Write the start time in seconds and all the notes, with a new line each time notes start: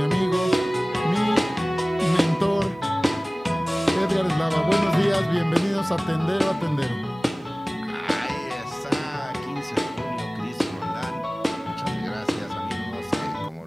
Already playing: B3 G#4
0.11 B1 F#4 B4, kick, hi-hat pedal, open hi-hat
0.32 E4 C#5, hi-hat pedal, open hi-hat
0.52 F#4 B4, kick, snare, hi-hat pedal, open hi-hat
0.74 B1 B3 G#4, hi-hat pedal, open hi-hat
0.93 B3 F#4 G#4, kick, hi-hat pedal, open hi-hat
1.15 B1 C#4 A4, hi-hat pedal, open hi-hat
1.36 F#4 B4, kick, snare, hi-hat pedal, open hi-hat
1.56 E2 B3 F#4, kick, hi-hat pedal, open hi-hat
1.78 E4 B4, hi-hat pedal, open hi-hat
1.99 E4 C#5, hi-hat pedal, open hi-hat
2.19 E4 B4, kick, snare, hi-hat pedal, open hi-hat
2.41 E2, hi-hat pedal, open hi-hat
2.62 B1, kick, hi-hat pedal, open hi-hat
2.82 G#1 C#4 A4, hi-hat pedal, open hi-hat
3.04 E4 B4, kick, snare, hi-hat pedal, open hi-hat
3.24 B3 G#4, hi-hat pedal, open hi-hat
3.45 E2 E4 B4, kick, hi-hat pedal, open hi-hat
3.66 E4 C#5, hi-hat pedal, open hi-hat
3.87 E4 B4, kick, snare, hi-hat pedal, open hi-hat
4.09 E2 B3 G#4, hi-hat pedal, open hi-hat
4.29 B3 F#4, kick, hi-hat pedal, open hi-hat
4.50 E2 G#3 E4, hi-hat pedal, open hi-hat
4.71 G#3 E4, kick, snare
4.82 high tom
4.93 A1 A3 F#4, mid tom
5.03 floor tom
5.14 B1 A3 F#4, kick, closed hi-hat
5.35 B1 B3 G#4
5.56 A1, kick, snare, closed hi-hat
5.77 F#2 C#4 A4
5.98 A3 F#4, kick, closed hi-hat
6.20 B3 G#4
6.40 D2 D4 A4, kick, snare, closed hi-hat
6.61 A1 D4 B4
6.82 B1 A3 F#4, kick, closed hi-hat
7.03 B1 B3 G#4
7.24 A1, kick, snare, closed hi-hat
7.45 B1 C#4 A4
7.67 A3 F#4, kick, closed hi-hat
7.88 B3 G#4
8.08 D4 A4, kick, snare, closed hi-hat
8.29 C#2 E4 B4, kick
8.50 B3 F#4, closed hi-hat
8.71 C#2 B3 G#4
8.92 C#2, kick, snare, closed hi-hat
9.13 B1 C#4 A4
9.34 B3 F#4, kick, closed hi-hat
9.56 B3 G#4
9.76 C#2 C#4 A4, kick, snare, closed hi-hat
9.98 A1 E4 B4, kick
10.18 A1 A3 F#4, closed hi-hat
10.40 A1 B3 G#4
10.60 G#1, kick, snare, closed hi-hat
10.82 A1 C#4 A4
11.02 E4 B4, kick, closed hi-hat
11.24 E4 C#5
11.44 C#4 A4, kick, snare, closed hi-hat
11.66 A1 C#4 A4
11.86 B1 A3 F#4, kick, closed hi-hat
12.08 B1 B3 G#4
12.28 A1, kick, snare, closed hi-hat
12.50 F#2 C#4 A4
12.71 A3 F#4, kick, closed hi-hat
12.93 B3 G#4
13.12 D2 D4 A4, kick, snare, closed hi-hat
13.33 A1 D4 B4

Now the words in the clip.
amigo, mi mentor, Edgar Eslava. Buenos días, bienvenidos a Tendero a Tendero. Ahí está, 15 de junio, Chris Roldán. Muchas gracias, amigos. Eh, como